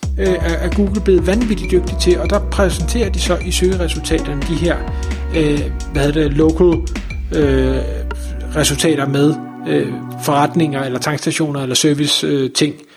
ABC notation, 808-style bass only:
X:1
M:4/4
L:1/16
Q:"Swing 16ths" 1/4=130
K:Bm
V:1 name="808-style bass" clef=bass
z3 B,,,3 B,,,4- B,,, F,,,3 B,,,2- | B,,,3 B,,,3 B,,,4 B,,,6 | z3 F,,,3 F,,,4- F,,, C,,3 F,,,2- | F,,,3 F,,,3 F,,,4 F,,,6 |
B,,,12 z4 | z16 |]